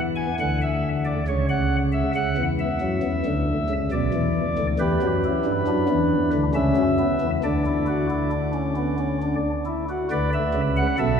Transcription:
0.00 0.26 E2 medium
0.00 0.26 E3 medium
0.16 0.35 G#5 medium
0.40 1.15 D2 medium
0.40 1.15 D3 medium
0.40 0.58 F#5 medium
0.62 0.89 E5 medium
1.05 1.24 D5 medium
1.28 2.03 C#2 medium
1.28 2.03 C#3 medium
1.28 1.46 C#5 medium
1.49 1.76 F#5 medium
1.92 2.11 E5 medium
2.15 2.34 C#2 medium
2.15 2.34 C#3 medium
2.15 2.43 F#5 medium
2.37 2.64 E2 medium
2.37 2.65 E3 medium
2.60 3.73 E5 medium
2.81 3.00 F#2 medium
2.81 3.00 F#3 medium
3.03 3.22 E2 medium
3.03 3.22 E3 medium
3.25 3.52 D2 medium
3.25 3.53 D3 medium
3.70 3.88 C#2 medium
3.70 3.88 C#3 medium
3.91 4.10 B1 medium
3.91 4.10 B2 medium
3.91 4.67 D5 medium
4.14 4.41 E2 medium
4.14 4.41 E3 medium
4.58 4.76 D2 medium
4.58 4.76 D3 medium
4.80 4.98 E2 medium
4.80 4.98 E3 medium
4.80 5.06 G4 medium
4.80 6.30 B4 medium
5.02 5.29 F#2 medium
5.02 5.29 F#3 medium
5.24 5.51 E4 medium
5.45 5.64 G2 medium
5.45 5.64 G3 medium
5.67 5.86 F#2 medium
5.67 5.86 F#3 medium
5.67 6.42 D4 medium
5.89 6.16 E2 medium
5.89 6.16 E3 medium
6.33 6.51 D2 medium
6.33 6.52 D3 medium
6.55 6.73 C#2 medium
6.55 6.73 C#3 medium
6.55 6.82 C#4 medium
6.55 7.30 E5 medium
6.77 7.04 F#2 medium
6.77 7.04 F#3 medium
6.99 7.26 B3 medium
7.21 7.40 E2 medium
7.21 7.40 E3 medium
7.44 9.36 D2 medium
7.44 9.35 D3 medium
7.44 7.62 D4 medium
7.44 9.35 D5 medium
7.66 7.85 E4 medium
7.87 8.06 F#4 medium
8.10 8.29 E4 medium
8.31 8.51 D4 medium
8.54 8.74 C#4 medium
8.76 8.96 B3 medium
8.99 9.18 C#4 medium
9.22 9.49 D4 medium
9.66 9.85 E4 medium
9.89 10.08 F#4 medium
10.11 10.38 D2 medium
10.11 10.38 D3 medium
10.11 10.87 B4 medium
10.11 10.30 D5 medium
10.33 10.60 E5 medium
10.54 10.82 C#2 medium
10.54 10.82 C#3 medium
10.77 10.96 F#5 medium
10.98 11.20 B1 medium
10.98 11.20 B2 medium
10.98 11.20 A4 medium
10.98 11.18 E5 medium

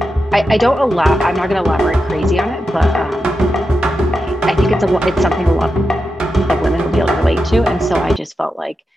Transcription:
0.01 bombo rim medium
0.01 cowbell soft
0.16 bombo low medium
0.16 high conga soft
0.31 cowbell soft
0.31 high conga medium
0.31 djembe bass soft
0.46 djembe bass soft
0.46 low conga medium
0.60 bombo rim medium
0.60 cowbell soft
0.60 high conga soft
0.60 djembe bass medium
0.77 djembe slap soft
0.91 cowbell soft
0.91 djembe slap medium
0.91 high conga medium
1.05 bombo low medium
1.05 cowbell medium
1.05 high conga soft
1.05 djembe tone loud
1.05 low conga medium
1.05 djembe bass medium
1.20 bombo rim medium
1.20 djembe slap medium
1.20 djembe tone medium
1.35 bombo rim soft
1.35 cowbell medium
1.50 djembe slap medium
1.50 high conga medium
1.65 bombo rim soft
1.65 cowbell medium
1.65 djembe slap soft
1.65 low conga medium
1.65 djembe bass medium
1.79 bombo rim medium
1.79 cowbell medium
1.79 djembe tone loud
1.94 bombo low medium
1.94 djembe slap medium
2.08 cowbell soft
2.08 djembe slap medium
2.08 high conga medium
2.08 djembe tone medium
2.23 bombo rim soft
2.23 low conga medium
2.23 djembe bass medium
2.39 bombo rim medium
2.39 cowbell medium
2.53 high conga soft
2.68 cowbell soft
2.68 djembe slap medium
2.68 high conga medium
2.81 bombo low loud
2.81 cowbell medium
2.81 high conga soft
2.81 low conga medium
2.81 djembe bass medium
2.95 bombo rim medium
2.95 djembe tone medium
3.10 bombo rim soft
3.10 cowbell medium
3.25 djembe slap loud
3.25 djembe slap medium
3.25 high conga medium
3.40 bombo rim soft
3.40 cowbell medium
3.40 djembe tone medium
3.40 low conga medium
3.40 djembe bass medium
3.54 bombo rim medium
3.54 cowbell medium
3.69 bombo low loud
3.69 djembe tone medium
3.83 djembe slap loud
3.83 high conga medium
3.85 cowbell medium
3.85 djembe slap medium
3.85 djembe tone medium
3.99 bombo rim soft
3.99 djembe tone medium
3.99 low conga medium
3.99 djembe bass medium
4.14 bombo rim medium
4.14 cowbell medium
4.28 djembe tone medium
4.28 high conga soft
4.42 cowbell medium
4.42 djembe slap loud
4.42 djembe slap medium
4.42 high conga medium
4.58 bombo low loud
4.58 cowbell medium
4.58 djembe tone medium
4.58 high conga soft
4.58 djembe bass medium
4.58 low conga medium
4.73 bombo rim medium
4.73 djembe tone medium
4.87 bombo rim soft
4.87 cowbell medium
4.87 djembe tone medium
5.02 djembe slap loud
5.02 djembe slap medium
5.02 high conga medium
5.17 cowbell medium
5.17 djembe tone medium
5.17 djembe bass medium
5.17 low conga medium
5.31 bombo rim medium
5.31 cowbell medium
5.46 bombo low loud
5.46 djembe tone medium
5.61 cowbell medium
5.61 djembe slap medium
5.61 djembe tone medium
5.61 high conga medium
5.76 bombo rim soft
5.76 djembe bass medium
5.76 low conga medium
5.90 bombo rim medium
5.90 cowbell soft
6.06 high conga soft
6.20 cowbell medium
6.20 djembe slap medium
6.20 high conga medium
6.34 bombo low loud
6.34 cowbell medium
6.34 djembe slap soft
6.34 djembe tone medium
6.34 djembe bass medium
6.34 low conga medium
6.49 bombo rim medium
6.49 djembe slap soft
6.49 djembe slap medium
6.49 djembe tone medium
6.64 cowbell medium
6.64 high conga soft
6.64 djembe bass medium
6.78 djembe slap medium
6.78 high conga medium
6.93 bombo rim soft
6.93 cowbell medium
6.93 djembe tone medium
6.93 djembe bass medium
6.93 low conga medium
7.07 bombo rim medium
7.07 cowbell medium
7.07 djembe slap loud
7.07 djembe slap soft
7.22 bombo low loud
7.22 djembe tone medium
7.22 high conga soft
7.37 cowbell soft
7.37 djembe slap medium
7.37 high conga soft
7.37 djembe tone medium
7.51 bombo rim soft
7.51 djembe slap soft
7.51 high conga soft
7.51 djembe bass medium
7.51 low conga medium
7.51 djembe bass medium
7.66 bombo rim medium
7.66 cowbell soft
7.66 djembe slap medium
7.66 low conga soft
7.81 bombo rim soft
7.81 djembe slap soft
7.81 djembe tone medium
7.81 high conga medium
7.95 cowbell soft
7.95 djembe slap medium
7.95 high conga medium
8.10 bombo low loud
8.10 cowbell medium
8.10 djembe tone medium
8.10 high conga soft
8.10 low conga medium
8.10 djembe bass medium

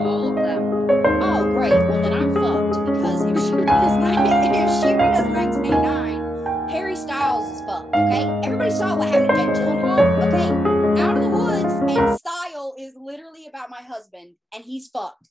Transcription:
0.00 1.68 G#1 soft
0.00 0.16 G#3 soft
0.00 0.38 F5 medium
0.05 0.32 G#4 soft
0.23 0.76 C4 soft
0.37 0.88 D#5 soft
0.56 0.83 G#3 soft
0.72 0.99 G#4 soft
0.89 1.16 C4 soft
0.89 1.06 C#5 medium
1.04 1.33 D#2 soft
1.04 1.72 C5 medium
1.22 1.49 G#3 soft
1.40 1.66 G#4 soft
1.56 1.72 C4 soft
1.71 3.64 F2 soft
1.71 2.36 C#5 medium
1.88 2.14 G#3 soft
2.05 2.31 G#4 soft
2.20 2.72 C#4 soft
2.36 2.70 G#4 medium
2.54 2.80 G#3 soft
2.71 2.97 G#4 soft
2.87 3.13 C#4 soft
3.03 3.29 F3 soft
3.20 3.46 G#3 soft
3.36 3.62 G#4 soft
3.53 3.69 C#4 soft
3.68 4.98 C#2 medium
3.68 4.17 G#5 medium
3.86 4.12 G#3 soft
4.02 4.28 F4 soft
4.17 4.71 C#4 soft
4.17 4.34 G5 medium
4.31 4.83 F5 medium
4.50 4.78 G#3 soft
4.67 4.94 F4 soft
4.82 5.01 C#4 soft
4.82 5.01 D#5 medium
4.99 5.71 C#2 soft
4.99 5.72 F5 medium
5.18 5.47 A#3 soft
5.36 5.66 F4 soft
5.55 5.74 C#4 soft
5.69 7.90 D#2 soft
5.69 7.91 A#3 soft
5.69 7.92 D#4 soft
5.69 6.48 G#5 medium
6.46 7.22 G5 soft
7.21 7.95 G#5 medium
7.93 9.95 G#2 soft
7.93 8.63 F5 medium
8.12 8.40 G#3 soft
8.28 8.57 D#4 soft
8.46 9.02 C4 soft
8.60 9.14 D#5 soft
8.79 9.08 G#3 soft
8.96 9.25 D#4 soft
9.13 9.42 C4 soft
9.13 9.32 C#5 medium
9.29 9.59 D#3 soft
9.29 9.98 C5 medium
9.48 9.76 G#3 soft
9.66 9.93 D#4 soft
9.83 10.00 C4 soft
9.98 11.93 F2 soft
9.98 10.66 C#5 medium
10.17 10.44 G#3 soft
10.33 10.60 F4 soft
10.50 11.03 C#4 soft
10.65 11.32 G#4 medium
10.84 11.10 G#3 soft
10.99 11.26 F4 soft
11.15 11.42 C#4 soft
11.32 11.58 F3 soft
11.48 11.75 G#3 soft
11.64 11.91 F4 soft
11.81 11.97 C#4 soft
11.96 12.18 C#2 medium
11.96 12.18 A#4 medium
12.14 12.18 G#3 soft

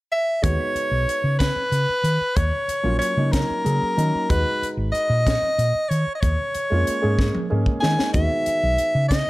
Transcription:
0.12 0.44 E5 medium
0.42 0.57 D#2 medium
0.42 1.57 G#3 medium
0.42 1.57 B3 medium
0.42 1.57 D#4 medium
0.42 1.57 F#4 medium
0.42 1.38 C#5 medium
0.42 kick loud
0.42 closed hi-hat medium
0.75 muted fingered electric bass stroke soft
0.75 closed hi-hat medium
0.91 1.05 B1 medium
1.09 closed hi-hat medium
1.24 1.50 C#3 medium
1.39 2.37 B4 medium
1.39 kick medium
1.39 snare loud
1.39 closed hi-hat medium
1.56 muted fingered electric bass stroke soft
1.72 1.85 C#3 medium
1.72 closed hi-hat medium
1.89 muted fingered electric bass stroke soft
2.04 2.17 D#3 medium
2.04 closed hi-hat medium
2.21 muted fingered electric bass stroke soft
2.36 2.50 D#2 medium
2.36 2.98 C#5 medium
2.36 kick loud
2.36 closed hi-hat medium
2.68 muted fingered electric bass stroke soft
2.68 closed hi-hat medium
2.83 2.97 A#1 medium
2.83 3.12 F#3 medium
2.83 3.13 A#3 medium
2.83 3.13 C#4 medium
2.83 3.13 F4 medium
2.98 3.33 C#5 medium
2.98 closed hi-hat medium
3.17 3.43 C#3 medium
3.17 3.60 F#3 medium
3.17 3.60 A#3 medium
3.17 3.60 C#4 medium
3.17 3.60 D#4 medium
3.32 4.31 A#4 medium
3.32 kick medium
3.32 snare loud
3.32 closed hi-hat medium
3.50 muted fingered electric bass stroke soft
3.64 3.79 C#3 medium
3.64 3.93 F#3 medium
3.64 3.93 A#3 medium
3.64 3.94 C#4 medium
3.64 3.94 G#4 medium
3.64 closed hi-hat medium
3.82 muted fingered electric bass stroke soft
3.97 4.11 D#3 medium
3.97 4.25 F#3 medium
3.97 4.26 A#3 medium
3.97 4.26 C#4 medium
3.97 4.26 D#4 medium
3.97 closed hi-hat medium
4.15 muted fingered electric bass stroke soft
4.30 4.43 D#2 medium
4.30 5.43 G#3 medium
4.30 5.44 D#4 medium
4.30 5.43 F#4 medium
4.30 4.67 B4 medium
4.30 5.43 B4 medium
4.30 kick loud
4.30 closed hi-hat medium
4.62 muted fingered electric bass stroke soft
4.62 closed hi-hat medium
4.77 4.90 G#1 medium
4.92 5.90 D#5 medium
4.92 closed hi-hat soft
5.10 5.36 A#2 medium
5.27 kick medium
5.27 snare loud
5.27 closed hi-hat medium
5.42 muted fingered electric bass stroke soft
5.58 5.71 A#2 medium
5.58 closed hi-hat medium
5.74 muted fingered electric bass stroke soft
5.89 6.03 D#3 medium
5.89 6.14 C#5 medium
5.89 closed hi-hat medium
6.07 muted fingered electric bass stroke soft
6.15 6.22 D#5 medium
6.21 6.35 D#2 medium
6.21 7.50 C#5 medium
6.21 kick loud
6.21 closed hi-hat medium
6.55 muted fingered electric bass stroke soft
6.55 closed hi-hat medium
6.70 6.84 F2 medium
6.70 6.99 G#3 medium
6.70 6.99 A#3 medium
6.70 6.99 C#4 medium
6.70 6.99 F4 medium
6.87 muted fingered electric bass stroke soft
6.87 closed hi-hat medium
7.02 7.29 G#2 medium
7.02 7.45 G#3 medium
7.02 7.45 A#3 medium
7.02 7.45 C#4 medium
7.02 7.45 G#4 medium
7.19 kick medium
7.19 snare medium
7.35 muted fingered electric bass stroke soft
7.35 high tom medium
7.50 7.64 G#2 medium
7.50 7.79 G#3 medium
7.50 7.79 A#3 medium
7.50 7.79 C#4 medium
7.50 7.79 G#4 medium
7.66 muted fingered electric bass stroke soft
7.66 kick medium
7.80 7.96 D#3 medium
7.80 8.11 G#3 medium
7.80 8.11 A#3 medium
7.80 8.11 C#4 medium
7.80 8.11 D#4 medium
7.80 8.11 G#5 medium
7.80 snare medium
7.99 muted fingered electric bass stroke soft
7.99 snare medium
8.13 8.27 D#2 medium
8.13 9.29 D#3 medium
8.13 9.28 G#3 medium
8.13 9.28 B3 medium
8.13 9.29 F#4 medium
8.13 9.06 E5 medium
8.13 kick loud
8.13 closed hi-hat medium
8.46 muted fingered electric bass stroke soft
8.46 closed hi-hat medium
8.63 8.76 B1 medium
8.78 closed hi-hat medium
8.95 9.21 C#3 medium
9.09 9.29 D#5 medium
9.09 kick medium
9.09 snare loud
9.09 closed hi-hat medium

